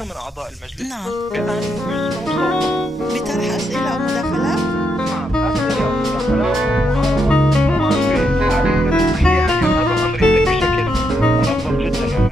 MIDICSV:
0, 0, Header, 1, 6, 480
1, 0, Start_track
1, 0, Key_signature, -5, "minor"
1, 0, Tempo, 245499
1, 749, Time_signature, 4, 2, 24, 8
1, 24053, End_track
2, 0, Start_track
2, 0, Title_t, "Tenor saxophone"
2, 0, Program_c, 0, 66
2, 2053, Note_on_c, 0, 58, 66
2, 2472, Note_off_c, 0, 58, 0
2, 2549, Note_on_c, 0, 56, 67
2, 3499, Note_on_c, 0, 60, 74
2, 3529, Note_off_c, 0, 56, 0
2, 3708, Note_on_c, 0, 61, 74
2, 3737, Note_off_c, 0, 60, 0
2, 4151, Note_off_c, 0, 61, 0
2, 4430, Note_on_c, 0, 63, 75
2, 4636, Note_on_c, 0, 65, 85
2, 4665, Note_off_c, 0, 63, 0
2, 4916, Note_on_c, 0, 66, 82
2, 4945, Note_off_c, 0, 65, 0
2, 5575, Note_off_c, 0, 66, 0
2, 5861, Note_on_c, 0, 58, 69
2, 6325, Note_on_c, 0, 56, 69
2, 6354, Note_off_c, 0, 58, 0
2, 7001, Note_off_c, 0, 56, 0
2, 7311, Note_on_c, 0, 60, 77
2, 7789, Note_on_c, 0, 61, 77
2, 7818, Note_off_c, 0, 60, 0
2, 8255, Note_off_c, 0, 61, 0
2, 8268, Note_on_c, 0, 63, 69
2, 8460, Note_on_c, 0, 65, 77
2, 8489, Note_off_c, 0, 63, 0
2, 9693, Note_off_c, 0, 65, 0
2, 9747, Note_on_c, 0, 60, 61
2, 10164, Note_off_c, 0, 60, 0
2, 10430, Note_on_c, 0, 63, 80
2, 10917, Note_on_c, 0, 61, 74
2, 10947, Note_off_c, 0, 63, 0
2, 11214, Note_on_c, 0, 60, 77
2, 11243, Note_off_c, 0, 61, 0
2, 12145, Note_on_c, 0, 59, 78
2, 12174, Note_off_c, 0, 60, 0
2, 13593, Note_on_c, 0, 61, 77
2, 13622, Note_off_c, 0, 59, 0
2, 14037, Note_off_c, 0, 61, 0
2, 14268, Note_on_c, 0, 63, 83
2, 14682, Note_off_c, 0, 63, 0
2, 14751, Note_on_c, 0, 61, 80
2, 15034, Note_on_c, 0, 65, 82
2, 15063, Note_off_c, 0, 61, 0
2, 15233, Note_on_c, 0, 63, 83
2, 15262, Note_off_c, 0, 65, 0
2, 15533, Note_on_c, 0, 61, 81
2, 15563, Note_off_c, 0, 63, 0
2, 15977, Note_on_c, 0, 59, 83
2, 16006, Note_off_c, 0, 61, 0
2, 17387, Note_off_c, 0, 59, 0
2, 17426, Note_on_c, 0, 64, 82
2, 17840, Note_off_c, 0, 64, 0
2, 18067, Note_on_c, 0, 66, 89
2, 18498, Note_off_c, 0, 66, 0
2, 18548, Note_on_c, 0, 65, 84
2, 18827, Note_on_c, 0, 63, 88
2, 18856, Note_off_c, 0, 65, 0
2, 19294, Note_on_c, 0, 65, 85
2, 19323, Note_off_c, 0, 63, 0
2, 19765, Note_off_c, 0, 65, 0
2, 19980, Note_on_c, 0, 69, 100
2, 20414, Note_off_c, 0, 69, 0
2, 20456, Note_on_c, 0, 66, 85
2, 20708, Note_off_c, 0, 66, 0
2, 20749, Note_on_c, 0, 65, 95
2, 21262, Note_on_c, 0, 60, 84
2, 21291, Note_off_c, 0, 65, 0
2, 21708, Note_off_c, 0, 60, 0
2, 21933, Note_on_c, 0, 63, 93
2, 22351, Note_off_c, 0, 63, 0
2, 22417, Note_on_c, 0, 61, 78
2, 22649, Note_off_c, 0, 61, 0
2, 23398, Note_on_c, 0, 58, 69
2, 23699, Note_on_c, 0, 59, 78
2, 23728, Note_off_c, 0, 58, 0
2, 24053, Note_off_c, 0, 59, 0
2, 24053, End_track
3, 0, Start_track
3, 0, Title_t, "Hollow-body jazz guitar"
3, 0, Program_c, 1, 26
3, 2663, Note_on_c, 1, 46, 36
3, 2675, Note_on_c, 1, 53, 40
3, 2684, Note_on_c, 1, 56, 40
3, 2689, Note_on_c, 1, 61, 41
3, 3601, Note_off_c, 1, 53, 0
3, 3625, Note_on_c, 1, 53, 32
3, 3627, Note_off_c, 1, 56, 0
3, 3650, Note_on_c, 1, 56, 32
3, 3656, Note_off_c, 1, 61, 0
3, 3679, Note_on_c, 1, 61, 35
3, 4522, Note_off_c, 1, 53, 0
3, 4530, Note_on_c, 1, 51, 51
3, 4590, Note_off_c, 1, 46, 0
3, 4598, Note_off_c, 1, 56, 0
3, 4606, Note_on_c, 1, 58, 46
3, 4618, Note_off_c, 1, 61, 0
3, 4679, Note_on_c, 1, 61, 51
3, 4733, Note_on_c, 1, 66, 52
3, 5809, Note_off_c, 1, 58, 0
3, 5831, Note_off_c, 1, 61, 0
3, 5833, Note_on_c, 1, 58, 32
3, 5853, Note_off_c, 1, 66, 0
3, 5854, Note_on_c, 1, 61, 36
3, 5876, Note_on_c, 1, 66, 36
3, 6485, Note_off_c, 1, 51, 0
3, 6514, Note_on_c, 1, 46, 36
3, 6515, Note_off_c, 1, 58, 0
3, 6515, Note_off_c, 1, 61, 0
3, 6525, Note_on_c, 1, 53, 42
3, 6530, Note_on_c, 1, 56, 43
3, 6536, Note_off_c, 1, 66, 0
3, 6538, Note_on_c, 1, 61, 41
3, 8393, Note_on_c, 1, 41, 47
3, 8438, Note_off_c, 1, 46, 0
3, 8443, Note_off_c, 1, 53, 0
3, 8446, Note_off_c, 1, 56, 0
3, 8450, Note_off_c, 1, 61, 0
3, 8471, Note_on_c, 1, 51, 50
3, 8545, Note_on_c, 1, 57, 48
3, 8603, Note_on_c, 1, 60, 51
3, 9210, Note_off_c, 1, 51, 0
3, 9234, Note_on_c, 1, 51, 34
3, 9243, Note_off_c, 1, 57, 0
3, 9267, Note_on_c, 1, 57, 35
3, 9275, Note_off_c, 1, 60, 0
3, 9298, Note_on_c, 1, 60, 42
3, 10337, Note_off_c, 1, 41, 0
3, 10357, Note_off_c, 1, 51, 0
3, 10374, Note_off_c, 1, 57, 0
3, 10390, Note_off_c, 1, 60, 0
3, 11325, Note_on_c, 1, 58, 63
3, 11337, Note_on_c, 1, 68, 60
3, 11343, Note_on_c, 1, 72, 65
3, 12028, Note_off_c, 1, 58, 0
3, 12034, Note_off_c, 1, 68, 0
3, 12037, Note_off_c, 1, 72, 0
3, 12270, Note_on_c, 1, 57, 52
3, 12293, Note_on_c, 1, 63, 57
3, 12295, Note_on_c, 1, 61, 53
3, 12529, Note_off_c, 1, 57, 0
3, 12540, Note_off_c, 1, 63, 0
3, 12541, Note_off_c, 1, 61, 0
3, 13992, Note_on_c, 1, 56, 61
3, 14008, Note_on_c, 1, 58, 61
3, 14016, Note_on_c, 1, 65, 67
3, 14635, Note_off_c, 1, 56, 0
3, 14642, Note_off_c, 1, 58, 0
3, 14647, Note_off_c, 1, 65, 0
3, 15428, Note_on_c, 1, 56, 48
3, 15449, Note_on_c, 1, 58, 54
3, 15457, Note_on_c, 1, 65, 57
3, 15885, Note_off_c, 1, 56, 0
3, 15896, Note_off_c, 1, 58, 0
3, 15900, Note_off_c, 1, 65, 0
3, 15901, Note_on_c, 1, 53, 54
3, 15908, Note_on_c, 1, 59, 56
3, 15917, Note_on_c, 1, 63, 53
3, 15932, Note_on_c, 1, 68, 57
3, 16088, Note_off_c, 1, 53, 0
3, 16092, Note_off_c, 1, 59, 0
3, 16096, Note_off_c, 1, 63, 0
3, 16103, Note_off_c, 1, 68, 0
3, 16885, Note_on_c, 1, 52, 53
3, 16891, Note_on_c, 1, 56, 60
3, 16898, Note_on_c, 1, 62, 59
3, 16900, Note_on_c, 1, 66, 68
3, 17520, Note_off_c, 1, 52, 0
3, 17523, Note_off_c, 1, 56, 0
3, 17526, Note_off_c, 1, 62, 0
3, 17527, Note_off_c, 1, 66, 0
3, 17582, Note_on_c, 1, 52, 54
3, 17584, Note_on_c, 1, 56, 52
3, 17595, Note_on_c, 1, 62, 50
3, 17598, Note_on_c, 1, 66, 58
3, 17823, Note_off_c, 1, 52, 0
3, 17824, Note_off_c, 1, 56, 0
3, 17829, Note_off_c, 1, 62, 0
3, 17830, Note_off_c, 1, 66, 0
3, 18029, Note_on_c, 1, 51, 48
3, 18036, Note_on_c, 1, 54, 44
3, 18055, Note_on_c, 1, 61, 48
3, 18057, Note_on_c, 1, 65, 56
3, 18286, Note_off_c, 1, 51, 0
3, 18290, Note_off_c, 1, 54, 0
3, 18299, Note_off_c, 1, 61, 0
3, 18300, Note_off_c, 1, 65, 0
3, 18784, Note_on_c, 1, 51, 62
3, 18786, Note_on_c, 1, 54, 65
3, 18797, Note_on_c, 1, 61, 67
3, 18809, Note_on_c, 1, 65, 69
3, 18969, Note_off_c, 1, 51, 0
3, 18970, Note_off_c, 1, 54, 0
3, 18975, Note_off_c, 1, 61, 0
3, 18981, Note_off_c, 1, 65, 0
3, 19956, Note_on_c, 1, 53, 57
3, 19968, Note_on_c, 1, 63, 49
3, 19970, Note_on_c, 1, 57, 55
3, 19972, Note_on_c, 1, 66, 64
3, 20209, Note_off_c, 1, 53, 0
3, 20215, Note_off_c, 1, 63, 0
3, 20216, Note_off_c, 1, 57, 0
3, 20217, Note_off_c, 1, 66, 0
3, 21694, Note_on_c, 1, 61, 72
3, 21698, Note_on_c, 1, 58, 64
3, 21701, Note_on_c, 1, 68, 69
3, 21709, Note_on_c, 1, 72, 74
3, 22322, Note_off_c, 1, 61, 0
3, 22324, Note_off_c, 1, 58, 0
3, 22326, Note_off_c, 1, 68, 0
3, 22330, Note_off_c, 1, 72, 0
3, 22853, Note_on_c, 1, 58, 48
3, 22862, Note_on_c, 1, 61, 53
3, 22872, Note_on_c, 1, 68, 56
3, 22873, Note_on_c, 1, 72, 56
3, 23547, Note_off_c, 1, 58, 0
3, 23552, Note_off_c, 1, 61, 0
3, 23557, Note_off_c, 1, 68, 0
3, 23557, Note_off_c, 1, 72, 0
3, 23802, Note_on_c, 1, 54, 57
3, 23805, Note_on_c, 1, 59, 55
3, 23816, Note_on_c, 1, 63, 66
3, 24050, Note_off_c, 1, 54, 0
3, 24052, Note_off_c, 1, 59, 0
3, 24053, Note_off_c, 1, 63, 0
3, 24053, End_track
4, 0, Start_track
4, 0, Title_t, "Baritone saxophone"
4, 0, Program_c, 2, 67
4, 12562, Note_on_c, 2, 54, 73
4, 12764, Note_on_c, 2, 57, 84
4, 12793, Note_off_c, 2, 54, 0
4, 13382, Note_off_c, 2, 57, 0
4, 16425, Note_on_c, 2, 56, 92
4, 16607, Note_on_c, 2, 53, 82
4, 16637, Note_off_c, 2, 56, 0
4, 16884, Note_off_c, 2, 53, 0
4, 16907, Note_on_c, 2, 56, 78
4, 17209, Note_off_c, 2, 56, 0
4, 24053, End_track
5, 0, Start_track
5, 0, Title_t, "Upright bass"
5, 0, Program_c, 3, 32
5, 10350, Note_on_c, 3, 34, 70
5, 10802, Note_off_c, 3, 34, 0
5, 10844, Note_on_c, 3, 35, 66
5, 11289, Note_off_c, 3, 35, 0
5, 11320, Note_on_c, 3, 29, 74
5, 12232, Note_off_c, 3, 29, 0
5, 12275, Note_on_c, 3, 35, 75
5, 12985, Note_off_c, 3, 35, 0
5, 13041, Note_on_c, 3, 34, 61
5, 13226, Note_off_c, 3, 34, 0
5, 13236, Note_on_c, 3, 30, 73
5, 14149, Note_off_c, 3, 30, 0
5, 14198, Note_on_c, 3, 37, 74
5, 14906, Note_off_c, 3, 37, 0
5, 14948, Note_on_c, 3, 38, 61
5, 15138, Note_off_c, 3, 38, 0
5, 15156, Note_on_c, 3, 32, 74
5, 15751, Note_off_c, 3, 32, 0
5, 15805, Note_on_c, 3, 34, 55
5, 15950, Note_off_c, 3, 34, 0
5, 15962, Note_on_c, 3, 30, 63
5, 16108, Note_off_c, 3, 30, 0
5, 16119, Note_on_c, 3, 29, 76
5, 17029, Note_off_c, 3, 29, 0
5, 17078, Note_on_c, 3, 28, 73
5, 17672, Note_off_c, 3, 28, 0
5, 17702, Note_on_c, 3, 35, 52
5, 17857, Note_off_c, 3, 35, 0
5, 17867, Note_on_c, 3, 37, 64
5, 17981, Note_off_c, 3, 37, 0
5, 17993, Note_on_c, 3, 39, 78
5, 18459, Note_off_c, 3, 39, 0
5, 18482, Note_on_c, 3, 46, 66
5, 18944, Note_off_c, 3, 46, 0
5, 18991, Note_on_c, 3, 34, 70
5, 19905, Note_off_c, 3, 34, 0
5, 19942, Note_on_c, 3, 29, 79
5, 20542, Note_off_c, 3, 29, 0
5, 20592, Note_on_c, 3, 36, 54
5, 20727, Note_off_c, 3, 36, 0
5, 20739, Note_on_c, 3, 39, 63
5, 20873, Note_off_c, 3, 39, 0
5, 20885, Note_on_c, 3, 33, 74
5, 21344, Note_off_c, 3, 33, 0
5, 21375, Note_on_c, 3, 35, 70
5, 21830, Note_off_c, 3, 35, 0
5, 21868, Note_on_c, 3, 34, 84
5, 22316, Note_off_c, 3, 34, 0
5, 22340, Note_on_c, 3, 41, 63
5, 22792, Note_off_c, 3, 41, 0
5, 22814, Note_on_c, 3, 29, 77
5, 23530, Note_off_c, 3, 29, 0
5, 23584, Note_on_c, 3, 30, 66
5, 23772, Note_off_c, 3, 30, 0
5, 23794, Note_on_c, 3, 32, 81
5, 24053, Note_off_c, 3, 32, 0
5, 24053, End_track
6, 0, Start_track
6, 0, Title_t, "Drums"
6, 755, Note_on_c, 9, 42, 42
6, 951, Note_off_c, 9, 42, 0
6, 1238, Note_on_c, 9, 42, 42
6, 1434, Note_off_c, 9, 42, 0
6, 1720, Note_on_c, 9, 42, 41
6, 1915, Note_off_c, 9, 42, 0
6, 2190, Note_on_c, 9, 42, 42
6, 2386, Note_off_c, 9, 42, 0
6, 2672, Note_on_c, 9, 25, 37
6, 3155, Note_on_c, 9, 38, 43
6, 3157, Note_on_c, 9, 44, 40
6, 3351, Note_off_c, 9, 38, 0
6, 3353, Note_off_c, 9, 44, 0
6, 3437, Note_on_c, 9, 38, 29
6, 3633, Note_off_c, 9, 38, 0
6, 3644, Note_off_c, 9, 25, 0
6, 3644, Note_on_c, 9, 25, 38
6, 4116, Note_on_c, 9, 38, 45
6, 4118, Note_on_c, 9, 44, 39
6, 4312, Note_off_c, 9, 38, 0
6, 4314, Note_off_c, 9, 44, 0
6, 4405, Note_on_c, 9, 38, 35
6, 4601, Note_off_c, 9, 38, 0
6, 4607, Note_off_c, 9, 25, 0
6, 4607, Note_on_c, 9, 25, 32
6, 5087, Note_on_c, 9, 38, 43
6, 5089, Note_on_c, 9, 44, 48
6, 5283, Note_off_c, 9, 38, 0
6, 5285, Note_off_c, 9, 44, 0
6, 5559, Note_off_c, 9, 25, 0
6, 5559, Note_on_c, 9, 25, 34
6, 6044, Note_on_c, 9, 38, 42
6, 6046, Note_on_c, 9, 44, 41
6, 6239, Note_off_c, 9, 38, 0
6, 6241, Note_off_c, 9, 44, 0
6, 6516, Note_off_c, 9, 25, 0
6, 6516, Note_on_c, 9, 25, 35
6, 6997, Note_on_c, 9, 38, 45
6, 6999, Note_on_c, 9, 44, 45
6, 7193, Note_off_c, 9, 38, 0
6, 7195, Note_off_c, 9, 44, 0
6, 7284, Note_on_c, 9, 38, 32
6, 7474, Note_off_c, 9, 25, 0
6, 7474, Note_on_c, 9, 25, 38
6, 7479, Note_off_c, 9, 38, 0
6, 7971, Note_on_c, 9, 38, 47
6, 7973, Note_on_c, 9, 44, 47
6, 8167, Note_off_c, 9, 38, 0
6, 8169, Note_off_c, 9, 44, 0
6, 8438, Note_off_c, 9, 25, 0
6, 8438, Note_on_c, 9, 25, 42
6, 8917, Note_on_c, 9, 38, 45
6, 8919, Note_on_c, 9, 44, 45
6, 9113, Note_off_c, 9, 38, 0
6, 9115, Note_off_c, 9, 44, 0
6, 9407, Note_off_c, 9, 25, 0
6, 9407, Note_on_c, 9, 25, 39
6, 9892, Note_on_c, 9, 38, 46
6, 9894, Note_on_c, 9, 44, 43
6, 10087, Note_off_c, 9, 38, 0
6, 10089, Note_off_c, 9, 44, 0
6, 10371, Note_off_c, 9, 25, 0
6, 10371, Note_on_c, 9, 25, 38
6, 10849, Note_on_c, 9, 38, 51
6, 10851, Note_on_c, 9, 44, 42
6, 11044, Note_off_c, 9, 38, 0
6, 11046, Note_off_c, 9, 44, 0
6, 11132, Note_on_c, 9, 38, 69
6, 11134, Note_on_c, 9, 51, 59
6, 11327, Note_off_c, 9, 38, 0
6, 11328, Note_off_c, 9, 25, 0
6, 11328, Note_on_c, 9, 25, 41
6, 11329, Note_off_c, 9, 51, 0
6, 11806, Note_on_c, 9, 38, 50
6, 11808, Note_on_c, 9, 44, 55
6, 12002, Note_off_c, 9, 38, 0
6, 12004, Note_off_c, 9, 44, 0
6, 12092, Note_on_c, 9, 38, 34
6, 12288, Note_off_c, 9, 38, 0
6, 12298, Note_off_c, 9, 25, 0
6, 12298, Note_on_c, 9, 25, 36
6, 12784, Note_on_c, 9, 38, 49
6, 12786, Note_on_c, 9, 44, 52
6, 12979, Note_off_c, 9, 38, 0
6, 12981, Note_off_c, 9, 44, 0
6, 13262, Note_off_c, 9, 25, 0
6, 13262, Note_on_c, 9, 25, 43
6, 13736, Note_on_c, 9, 38, 52
6, 13738, Note_on_c, 9, 44, 43
6, 13932, Note_off_c, 9, 38, 0
6, 13934, Note_off_c, 9, 44, 0
6, 14019, Note_on_c, 9, 38, 33
6, 14214, Note_off_c, 9, 38, 0
6, 14216, Note_off_c, 9, 25, 0
6, 14216, Note_on_c, 9, 25, 45
6, 14691, Note_on_c, 9, 38, 51
6, 14693, Note_on_c, 9, 44, 50
6, 14887, Note_off_c, 9, 38, 0
6, 14889, Note_off_c, 9, 44, 0
6, 15170, Note_off_c, 9, 25, 0
6, 15170, Note_on_c, 9, 25, 38
6, 15457, Note_on_c, 9, 38, 69
6, 15459, Note_on_c, 9, 51, 60
6, 15653, Note_off_c, 9, 38, 0
6, 15655, Note_off_c, 9, 51, 0
6, 15662, Note_on_c, 9, 44, 50
6, 15858, Note_off_c, 9, 44, 0
6, 15929, Note_on_c, 9, 38, 33
6, 16125, Note_off_c, 9, 38, 0
6, 16132, Note_off_c, 9, 25, 0
6, 16132, Note_on_c, 9, 25, 36
6, 16612, Note_on_c, 9, 38, 49
6, 16614, Note_on_c, 9, 44, 48
6, 16808, Note_off_c, 9, 38, 0
6, 16810, Note_off_c, 9, 44, 0
6, 17090, Note_off_c, 9, 25, 0
6, 17090, Note_on_c, 9, 25, 38
6, 17569, Note_on_c, 9, 38, 53
6, 17571, Note_on_c, 9, 44, 50
6, 17723, Note_off_c, 9, 38, 0
6, 17723, Note_on_c, 9, 38, 25
6, 17766, Note_off_c, 9, 44, 0
6, 17845, Note_off_c, 9, 38, 0
6, 17845, Note_on_c, 9, 38, 34
6, 17883, Note_off_c, 9, 38, 0
6, 17883, Note_on_c, 9, 38, 37
6, 18036, Note_off_c, 9, 25, 0
6, 18036, Note_on_c, 9, 25, 42
6, 18079, Note_off_c, 9, 38, 0
6, 18524, Note_on_c, 9, 38, 51
6, 18526, Note_on_c, 9, 44, 45
6, 18720, Note_off_c, 9, 38, 0
6, 18722, Note_off_c, 9, 44, 0
6, 18801, Note_on_c, 9, 36, 73
6, 18801, Note_on_c, 9, 51, 67
6, 18997, Note_off_c, 9, 36, 0
6, 18997, Note_off_c, 9, 51, 0
6, 18999, Note_off_c, 9, 25, 0
6, 18999, Note_on_c, 9, 25, 36
6, 19481, Note_on_c, 9, 38, 52
6, 19483, Note_on_c, 9, 44, 52
6, 19677, Note_off_c, 9, 38, 0
6, 19679, Note_off_c, 9, 44, 0
6, 19958, Note_off_c, 9, 25, 0
6, 19958, Note_on_c, 9, 25, 45
6, 20428, Note_on_c, 9, 38, 51
6, 20430, Note_on_c, 9, 44, 49
6, 20623, Note_off_c, 9, 38, 0
6, 20625, Note_off_c, 9, 44, 0
6, 20719, Note_on_c, 9, 38, 36
6, 20914, Note_off_c, 9, 38, 0
6, 20916, Note_off_c, 9, 25, 0
6, 20916, Note_on_c, 9, 25, 41
6, 21399, Note_on_c, 9, 38, 51
6, 21401, Note_on_c, 9, 44, 44
6, 21594, Note_off_c, 9, 38, 0
6, 21596, Note_off_c, 9, 44, 0
6, 21678, Note_on_c, 9, 38, 34
6, 21873, Note_off_c, 9, 38, 0
6, 21874, Note_off_c, 9, 25, 0
6, 21874, Note_on_c, 9, 25, 43
6, 22345, Note_on_c, 9, 38, 55
6, 22347, Note_on_c, 9, 44, 51
6, 22541, Note_off_c, 9, 38, 0
6, 22543, Note_off_c, 9, 44, 0
6, 22644, Note_on_c, 9, 38, 36
6, 22837, Note_off_c, 9, 25, 0
6, 22837, Note_on_c, 9, 25, 43
6, 22840, Note_off_c, 9, 38, 0
6, 23323, Note_on_c, 9, 38, 54
6, 23325, Note_on_c, 9, 44, 49
6, 23519, Note_off_c, 9, 38, 0
6, 23521, Note_off_c, 9, 44, 0
6, 23598, Note_on_c, 9, 38, 34
6, 23794, Note_off_c, 9, 38, 0
6, 23805, Note_off_c, 9, 25, 0
6, 23805, Note_on_c, 9, 25, 43
6, 24053, Note_off_c, 9, 25, 0
6, 24053, End_track
0, 0, End_of_file